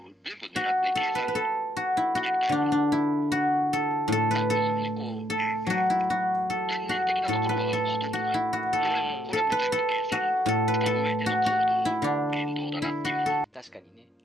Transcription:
0, 0, Header, 1, 2, 480
1, 0, Start_track
1, 0, Tempo, 782269
1, 585, Time_signature, 2, 2, 24, 8
1, 2991, Tempo, 810811
1, 5391, Tempo, 784314
1, 8154, End_track
2, 0, Start_track
2, 0, Title_t, "Guzheng"
2, 0, Program_c, 0, 107
2, 342, Note_on_c, 0, 66, 63
2, 585, Note_on_c, 0, 69, 59
2, 706, Note_on_c, 0, 71, 56
2, 784, Note_off_c, 0, 71, 0
2, 786, Note_on_c, 0, 71, 41
2, 827, Note_off_c, 0, 69, 0
2, 829, Note_on_c, 0, 69, 60
2, 1081, Note_off_c, 0, 66, 0
2, 1083, Note_on_c, 0, 66, 58
2, 1209, Note_on_c, 0, 64, 56
2, 1318, Note_off_c, 0, 66, 0
2, 1320, Note_on_c, 0, 66, 60
2, 1529, Note_on_c, 0, 50, 46
2, 1547, Note_on_c, 0, 62, 62
2, 1665, Note_off_c, 0, 62, 0
2, 1668, Note_on_c, 0, 62, 55
2, 1789, Note_off_c, 0, 64, 0
2, 1792, Note_on_c, 0, 64, 64
2, 2033, Note_off_c, 0, 66, 0
2, 2035, Note_on_c, 0, 66, 72
2, 2041, Note_off_c, 0, 71, 0
2, 2176, Note_off_c, 0, 69, 0
2, 2289, Note_on_c, 0, 69, 75
2, 2502, Note_on_c, 0, 45, 52
2, 2528, Note_off_c, 0, 69, 0
2, 2530, Note_on_c, 0, 69, 76
2, 2643, Note_on_c, 0, 71, 66
2, 2759, Note_off_c, 0, 69, 0
2, 2761, Note_on_c, 0, 69, 74
2, 2982, Note_off_c, 0, 50, 0
2, 3240, Note_off_c, 0, 69, 0
2, 3242, Note_on_c, 0, 69, 64
2, 3372, Note_off_c, 0, 62, 0
2, 3378, Note_off_c, 0, 64, 0
2, 3459, Note_on_c, 0, 54, 45
2, 3478, Note_off_c, 0, 66, 0
2, 3480, Note_on_c, 0, 66, 65
2, 3598, Note_on_c, 0, 64, 51
2, 3715, Note_off_c, 0, 66, 0
2, 3717, Note_on_c, 0, 66, 56
2, 3866, Note_off_c, 0, 71, 0
2, 3938, Note_off_c, 0, 45, 0
2, 3950, Note_off_c, 0, 69, 0
2, 3953, Note_on_c, 0, 69, 60
2, 4184, Note_off_c, 0, 66, 0
2, 4186, Note_on_c, 0, 66, 55
2, 4415, Note_on_c, 0, 45, 39
2, 4418, Note_off_c, 0, 69, 0
2, 4420, Note_on_c, 0, 69, 57
2, 4540, Note_on_c, 0, 71, 54
2, 4679, Note_off_c, 0, 69, 0
2, 4681, Note_on_c, 0, 69, 57
2, 4910, Note_off_c, 0, 54, 0
2, 4918, Note_off_c, 0, 66, 0
2, 4920, Note_on_c, 0, 66, 58
2, 5041, Note_off_c, 0, 64, 0
2, 5043, Note_on_c, 0, 64, 56
2, 5152, Note_off_c, 0, 66, 0
2, 5154, Note_on_c, 0, 66, 58
2, 5271, Note_off_c, 0, 69, 0
2, 5273, Note_on_c, 0, 69, 68
2, 5635, Note_off_c, 0, 69, 0
2, 5637, Note_on_c, 0, 69, 66
2, 5750, Note_off_c, 0, 71, 0
2, 5753, Note_on_c, 0, 71, 70
2, 5868, Note_off_c, 0, 45, 0
2, 5874, Note_off_c, 0, 69, 0
2, 5877, Note_on_c, 0, 69, 71
2, 6118, Note_off_c, 0, 66, 0
2, 6120, Note_on_c, 0, 66, 62
2, 6326, Note_on_c, 0, 45, 53
2, 6341, Note_off_c, 0, 69, 0
2, 6343, Note_on_c, 0, 69, 73
2, 6459, Note_off_c, 0, 71, 0
2, 6462, Note_on_c, 0, 71, 65
2, 6571, Note_off_c, 0, 69, 0
2, 6574, Note_on_c, 0, 69, 70
2, 6628, Note_off_c, 0, 64, 0
2, 6817, Note_off_c, 0, 66, 0
2, 6819, Note_on_c, 0, 66, 74
2, 6939, Note_off_c, 0, 66, 0
2, 6942, Note_on_c, 0, 66, 73
2, 7181, Note_on_c, 0, 64, 70
2, 7282, Note_on_c, 0, 50, 49
2, 7287, Note_off_c, 0, 45, 0
2, 7296, Note_on_c, 0, 62, 59
2, 7713, Note_off_c, 0, 71, 0
2, 7770, Note_off_c, 0, 64, 0
2, 7772, Note_on_c, 0, 64, 55
2, 7909, Note_off_c, 0, 66, 0
2, 7911, Note_on_c, 0, 66, 51
2, 7917, Note_off_c, 0, 69, 0
2, 8042, Note_on_c, 0, 69, 51
2, 8154, Note_off_c, 0, 50, 0
2, 8154, Note_off_c, 0, 62, 0
2, 8154, Note_off_c, 0, 64, 0
2, 8154, Note_off_c, 0, 66, 0
2, 8154, Note_off_c, 0, 69, 0
2, 8154, End_track
0, 0, End_of_file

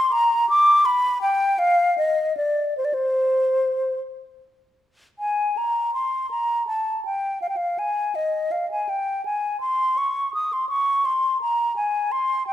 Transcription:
0, 0, Header, 1, 2, 480
1, 0, Start_track
1, 0, Tempo, 724638
1, 324, Time_signature, 6, 3, 24, 8
1, 805, Tempo, 765306
1, 1285, Tempo, 802139
1, 3205, Tempo, 748130
1, 3685, Tempo, 732601
1, 6565, Tempo, 710059
1, 8047, End_track
2, 0, Start_track
2, 0, Title_t, "Flute"
2, 0, Program_c, 0, 73
2, 0, Note_on_c, 0, 84, 93
2, 80, Note_on_c, 0, 82, 93
2, 90, Note_off_c, 0, 84, 0
2, 322, Note_off_c, 0, 82, 0
2, 327, Note_on_c, 0, 86, 100
2, 565, Note_on_c, 0, 83, 90
2, 575, Note_off_c, 0, 86, 0
2, 803, Note_off_c, 0, 83, 0
2, 807, Note_on_c, 0, 79, 83
2, 1039, Note_on_c, 0, 77, 93
2, 1048, Note_off_c, 0, 79, 0
2, 1281, Note_off_c, 0, 77, 0
2, 1285, Note_on_c, 0, 75, 74
2, 1514, Note_off_c, 0, 75, 0
2, 1518, Note_on_c, 0, 74, 70
2, 1756, Note_off_c, 0, 74, 0
2, 1760, Note_on_c, 0, 72, 60
2, 1803, Note_on_c, 0, 74, 55
2, 1812, Note_off_c, 0, 72, 0
2, 1858, Note_on_c, 0, 72, 66
2, 1867, Note_off_c, 0, 74, 0
2, 2491, Note_off_c, 0, 72, 0
2, 3207, Note_on_c, 0, 80, 58
2, 3452, Note_on_c, 0, 82, 57
2, 3462, Note_off_c, 0, 80, 0
2, 3684, Note_off_c, 0, 82, 0
2, 3688, Note_on_c, 0, 84, 51
2, 3920, Note_off_c, 0, 84, 0
2, 3928, Note_on_c, 0, 82, 61
2, 4163, Note_off_c, 0, 82, 0
2, 4166, Note_on_c, 0, 81, 55
2, 4406, Note_off_c, 0, 81, 0
2, 4416, Note_on_c, 0, 79, 58
2, 4651, Note_off_c, 0, 79, 0
2, 4655, Note_on_c, 0, 77, 56
2, 4695, Note_off_c, 0, 77, 0
2, 4701, Note_on_c, 0, 79, 48
2, 4752, Note_on_c, 0, 77, 57
2, 4762, Note_off_c, 0, 79, 0
2, 4896, Note_on_c, 0, 80, 56
2, 4906, Note_off_c, 0, 77, 0
2, 5136, Note_on_c, 0, 75, 51
2, 5146, Note_off_c, 0, 80, 0
2, 5374, Note_on_c, 0, 77, 55
2, 5384, Note_off_c, 0, 75, 0
2, 5492, Note_off_c, 0, 77, 0
2, 5504, Note_on_c, 0, 80, 56
2, 5618, Note_on_c, 0, 79, 56
2, 5628, Note_off_c, 0, 80, 0
2, 5853, Note_off_c, 0, 79, 0
2, 5859, Note_on_c, 0, 80, 59
2, 6084, Note_off_c, 0, 80, 0
2, 6088, Note_on_c, 0, 84, 65
2, 6331, Note_on_c, 0, 85, 61
2, 6341, Note_off_c, 0, 84, 0
2, 6568, Note_off_c, 0, 85, 0
2, 6571, Note_on_c, 0, 87, 61
2, 6698, Note_on_c, 0, 84, 55
2, 6708, Note_off_c, 0, 87, 0
2, 6803, Note_off_c, 0, 84, 0
2, 6807, Note_on_c, 0, 85, 72
2, 7051, Note_on_c, 0, 84, 65
2, 7062, Note_off_c, 0, 85, 0
2, 7292, Note_off_c, 0, 84, 0
2, 7296, Note_on_c, 0, 82, 68
2, 7527, Note_off_c, 0, 82, 0
2, 7532, Note_on_c, 0, 80, 62
2, 7772, Note_on_c, 0, 84, 68
2, 7782, Note_off_c, 0, 80, 0
2, 8005, Note_off_c, 0, 84, 0
2, 8009, Note_on_c, 0, 79, 69
2, 8047, Note_off_c, 0, 79, 0
2, 8047, End_track
0, 0, End_of_file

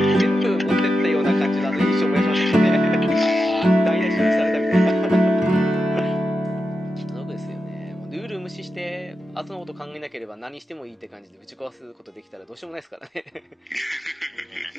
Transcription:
0, 0, Header, 1, 2, 480
1, 0, Start_track
1, 0, Key_signature, 2, "major"
1, 0, Tempo, 734394
1, 1652, Time_signature, 4, 2, 24, 8
1, 7679, End_track
2, 0, Start_track
2, 0, Title_t, "Steel-string acoustic guitar"
2, 0, Program_c, 0, 25
2, 0, Note_on_c, 0, 43, 64
2, 0, Note_on_c, 0, 50, 75
2, 0, Note_on_c, 0, 55, 76
2, 0, Note_on_c, 0, 59, 77
2, 0, Note_on_c, 0, 62, 82
2, 0, Note_on_c, 0, 67, 78
2, 86, Note_off_c, 0, 67, 0
2, 92, Note_off_c, 0, 43, 0
2, 92, Note_off_c, 0, 62, 0
2, 94, Note_off_c, 0, 50, 0
2, 94, Note_on_c, 0, 67, 52
2, 96, Note_off_c, 0, 55, 0
2, 96, Note_off_c, 0, 59, 0
2, 99, Note_on_c, 0, 62, 45
2, 104, Note_on_c, 0, 59, 43
2, 107, Note_on_c, 0, 55, 41
2, 439, Note_off_c, 0, 55, 0
2, 447, Note_on_c, 0, 55, 57
2, 449, Note_off_c, 0, 59, 0
2, 449, Note_off_c, 0, 62, 0
2, 454, Note_off_c, 0, 67, 0
2, 457, Note_on_c, 0, 59, 55
2, 457, Note_on_c, 0, 62, 60
2, 464, Note_on_c, 0, 67, 62
2, 803, Note_off_c, 0, 67, 0
2, 809, Note_off_c, 0, 62, 0
2, 810, Note_off_c, 0, 55, 0
2, 811, Note_on_c, 0, 67, 51
2, 812, Note_off_c, 0, 59, 0
2, 817, Note_on_c, 0, 62, 44
2, 820, Note_on_c, 0, 59, 44
2, 826, Note_on_c, 0, 55, 45
2, 1161, Note_off_c, 0, 55, 0
2, 1169, Note_off_c, 0, 59, 0
2, 1169, Note_on_c, 0, 55, 51
2, 1171, Note_off_c, 0, 67, 0
2, 1172, Note_off_c, 0, 62, 0
2, 1177, Note_on_c, 0, 59, 52
2, 1180, Note_on_c, 0, 62, 56
2, 1184, Note_on_c, 0, 67, 56
2, 1400, Note_off_c, 0, 55, 0
2, 1405, Note_off_c, 0, 59, 0
2, 1408, Note_on_c, 0, 55, 54
2, 1413, Note_on_c, 0, 59, 52
2, 1414, Note_off_c, 0, 62, 0
2, 1415, Note_off_c, 0, 67, 0
2, 1421, Note_on_c, 0, 62, 57
2, 1423, Note_on_c, 0, 67, 58
2, 1650, Note_off_c, 0, 55, 0
2, 1652, Note_off_c, 0, 59, 0
2, 1652, Note_off_c, 0, 62, 0
2, 1653, Note_on_c, 0, 50, 67
2, 1653, Note_on_c, 0, 54, 72
2, 1657, Note_off_c, 0, 67, 0
2, 1659, Note_on_c, 0, 57, 76
2, 1660, Note_on_c, 0, 62, 80
2, 1662, Note_on_c, 0, 64, 78
2, 2005, Note_off_c, 0, 64, 0
2, 2013, Note_off_c, 0, 50, 0
2, 2013, Note_off_c, 0, 54, 0
2, 2013, Note_on_c, 0, 64, 49
2, 2014, Note_off_c, 0, 62, 0
2, 2015, Note_off_c, 0, 57, 0
2, 2022, Note_on_c, 0, 62, 41
2, 2028, Note_on_c, 0, 57, 38
2, 2365, Note_off_c, 0, 57, 0
2, 2369, Note_on_c, 0, 54, 55
2, 2372, Note_off_c, 0, 64, 0
2, 2373, Note_off_c, 0, 62, 0
2, 2373, Note_on_c, 0, 57, 53
2, 2381, Note_on_c, 0, 62, 55
2, 2382, Note_on_c, 0, 64, 56
2, 2719, Note_off_c, 0, 64, 0
2, 2727, Note_on_c, 0, 64, 48
2, 2729, Note_off_c, 0, 62, 0
2, 2731, Note_off_c, 0, 54, 0
2, 2732, Note_off_c, 0, 57, 0
2, 2737, Note_on_c, 0, 62, 44
2, 2742, Note_on_c, 0, 57, 40
2, 3086, Note_off_c, 0, 57, 0
2, 3086, Note_on_c, 0, 54, 48
2, 3089, Note_off_c, 0, 64, 0
2, 3093, Note_off_c, 0, 62, 0
2, 3093, Note_on_c, 0, 57, 49
2, 3100, Note_on_c, 0, 62, 51
2, 3104, Note_on_c, 0, 64, 53
2, 3323, Note_off_c, 0, 54, 0
2, 3329, Note_off_c, 0, 57, 0
2, 3331, Note_on_c, 0, 54, 52
2, 3336, Note_off_c, 0, 62, 0
2, 3336, Note_on_c, 0, 57, 54
2, 3338, Note_off_c, 0, 64, 0
2, 3343, Note_on_c, 0, 62, 50
2, 3346, Note_on_c, 0, 64, 54
2, 3540, Note_on_c, 0, 50, 59
2, 3558, Note_off_c, 0, 54, 0
2, 3566, Note_on_c, 0, 54, 60
2, 3574, Note_off_c, 0, 57, 0
2, 3578, Note_off_c, 0, 62, 0
2, 3580, Note_off_c, 0, 64, 0
2, 3590, Note_on_c, 0, 57, 63
2, 3611, Note_on_c, 0, 62, 60
2, 3630, Note_on_c, 0, 64, 65
2, 6459, Note_off_c, 0, 50, 0
2, 6471, Note_off_c, 0, 54, 0
2, 6484, Note_off_c, 0, 57, 0
2, 6494, Note_off_c, 0, 62, 0
2, 6503, Note_off_c, 0, 64, 0
2, 7679, End_track
0, 0, End_of_file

